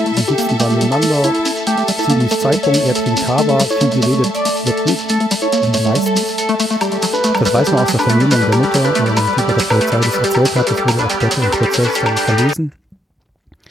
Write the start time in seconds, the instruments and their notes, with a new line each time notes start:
Already playing: synth drone A3 A4, analog synth lead E4, string section A4 E5 A5
0.06 acid bass A3, closed hi-hat, shekere
0.17 acid bass G3, open hi-hat, shekere
0.27 acid bass E4, analog synth lead G4, closed hi-hat, shekere
0.38 acid bass A#3, closed hi-hat, shekere
0.49 acid bass A3, closed hi-hat, shekere
0.60 acid bass A3, analog synth lead G4, open hi-hat, shekere
0.70 acid bass A3, closed hi-hat, shekere
0.81 acid bass G3, closed hi-hat, shekere
0.92 analog synth lead A4, closed hi-hat, shekere
1.02 acid bass A3, open hi-hat, shekere
1.13 shekere
1.24 analog synth lead E4, closed hi-hat, shekere
1.34 closed hi-hat, shekere
1.45 acid bass C#4, open hi-hat, shekere
1.56 closed hi-hat, shekere
1.67 acid bass A3, analog synth lead G4, closed hi-hat, shekere
1.77 acid bass A3, closed hi-hat, shekere
1.88 acid bass G3, open hi-hat, shekere
1.99 acid bass E4, analog synth lead A4, closed hi-hat, shekere
2.10 acid bass A#3, closed hi-hat, shekere
2.20 acid bass A3, closed hi-hat, shekere
2.31 acid bass A3, analog synth lead A4, open hi-hat, shekere
2.42 acid bass A3, closed hi-hat, shekere
2.52 acid bass G3, closed hi-hat, shekere
2.63 analog synth lead C#5, closed hi-hat, shekere
2.74 acid bass A3, open hi-hat, shekere
2.85 shekere
2.95 analog synth lead A4, closed hi-hat, shekere
3.06 closed hi-hat, shekere
3.17 acid bass C#4, open hi-hat, shekere
3.27 closed hi-hat, shekere
3.38 acid bass A3, analog synth lead A4, closed hi-hat, shekere
3.49 acid bass A3, closed hi-hat, shekere
3.60 acid bass G3, open hi-hat, shekere
3.70 acid bass E4, analog synth lead C#5, closed hi-hat, shekere
3.81 acid bass A#3, closed hi-hat, shekere
3.92 acid bass A3, closed hi-hat, shekere
4.02 acid bass A3, analog synth lead C#5, open hi-hat, shekere
4.13 acid bass A3, closed hi-hat, shekere
4.24 acid bass G3, closed hi-hat, shekere
4.35 analog synth lead D5, closed hi-hat, shekere
4.45 acid bass A3, open hi-hat, shekere
4.56 shekere
4.66 analog synth lead A4, closed hi-hat, shekere
4.77 closed hi-hat, shekere
4.87 acid bass C#4, open hi-hat, shekere
4.99 closed hi-hat, shekere
5.09 acid bass A3, analog synth lead A4, closed hi-hat, shekere
5.20 acid bass A3, closed hi-hat, shekere
5.31 acid bass G3, open hi-hat, shekere
5.42 acid bass E4, analog synth lead C#5, closed hi-hat, shekere
5.52 acid bass A#3, closed hi-hat, shekere
5.62 acid bass A3, closed hi-hat, shekere
5.74 acid bass A3, analog synth lead C#5, open hi-hat, shekere
5.84 acid bass A3, closed hi-hat, shekere
5.95 acid bass G3, closed hi-hat, shekere
6.06 analog synth lead A4, closed hi-hat, shekere
6.16 acid bass A3, open hi-hat, shekere
6.27 shekere
6.38 analog synth lead A4, closed hi-hat, shekere
6.49 acid bass A3, closed hi-hat, shekere
6.60 acid bass A3, open hi-hat, shekere
6.70 acid bass A3, closed hi-hat, shekere
6.81 acid bass G3, string section G4, analog synth lead G4, closed hi-hat, riser, high woodblock, shekere
6.92 acid bass G3, closed hi-hat, shekere
7.02 acid bass F#3, open hi-hat, shekere
7.13 acid bass D4, analog synth lead B4, closed hi-hat, shekere
7.18 string section D5
7.24 acid bass A3, closed hi-hat, shekere
7.35 acid bass G3, closed hi-hat, high woodblock, shekere
7.45 acid bass G3, analog synth lead B4, open hi-hat, shekere
7.56 acid bass G3, closed hi-hat, shekere
7.66 acid bass G3, analog synth lead G4, closed hi-hat, shekere
7.77 acid bass G3, closed hi-hat, shekere
7.88 acid bass F#3, open hi-hat, shekere
7.99 acid bass D4, analog synth lead B4, high woodblock, shekere
8.09 acid bass A3, closed hi-hat, shekere
8.20 acid bass G3, closed hi-hat, shekere
8.31 acid bass G3, analog synth lead B4, open hi-hat, shekere
8.42 acid bass G3, closed hi-hat, shekere
8.52 acid bass G3, analog synth lead G4, closed hi-hat, high woodblock, shekere
8.63 acid bass G3, closed hi-hat, shekere
8.74 acid bass F#3, open hi-hat, shekere
8.85 acid bass D4, analog synth lead B4, closed hi-hat, shekere
8.95 acid bass A3, closed hi-hat, shekere
9.06 acid bass G3, closed hi-hat, shekere
9.17 acid bass G3, analog synth lead B4, open hi-hat, high woodblock, shekere
9.27 acid bass G3, closed hi-hat, shekere
9.38 acid bass G3, analog synth lead G4, closed hi-hat, shekere
9.48 acid bass G3, closed hi-hat, shekere
9.59 acid bass F#3, open hi-hat, shekere
9.70 acid bass D4, analog synth lead B4, high woodblock, shekere
9.81 acid bass A3, closed hi-hat, shekere
9.92 acid bass G3, closed hi-hat, shekere
10.02 acid bass G3, analog synth lead B4, open hi-hat, shekere
10.13 acid bass G3, closed hi-hat, shekere
10.24 acid bass G3, analog synth lead G4, closed hi-hat, shekere
10.34 acid bass G3, closed hi-hat, high woodblock, shekere
10.45 acid bass F#3, open hi-hat, shekere
10.56 acid bass D4, analog synth lead B4, closed hi-hat, shekere
10.67 acid bass G3, analog synth lead G4, closed hi-hat, shekere
10.77 acid bass G3, closed hi-hat, shekere
10.88 acid bass F#3, open hi-hat, high woodblock, shekere
10.98 acid bass D4, analog synth lead B4, closed hi-hat, shekere
11.10 acid bass G3, analog synth lead G4, closed hi-hat, shekere
11.20 acid bass G3, closed hi-hat, shekere
11.31 acid bass F#3, open hi-hat, shekere
11.42 acid bass D4, analog synth lead B4, shekere
11.52 acid bass G3, analog synth lead G4, closed hi-hat, high woodblock, shekere
11.63 acid bass G3, closed hi-hat, shekere
11.73 acid bass F#3, open hi-hat, shekere
11.84 acid bass D4, analog synth lead B4, closed hi-hat, shekere
11.95 acid bass G3, analog synth lead G4, closed hi-hat, shekere
12.06 acid bass G3, closed hi-hat, high woodblock, shekere
12.17 acid bass G3, analog synth lead G4, open hi-hat, shekere
12.27 acid bass G3, closed hi-hat, shekere
12.38 acid bass G3, analog synth lead G4, closed hi-hat, shekere
12.49 acid bass G3, closed hi-hat, shekere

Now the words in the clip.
Sie sitzen da nebeneinander. Sie liest Zeitung, er trinkt Kaba. Viel geredet wird nicht, wie meistens. Das weiß man aus der Vernehmung der Mutter, ähm, die bei der Polizei das erzählt hat. Das wurde auch später im Prozess dann verlesen.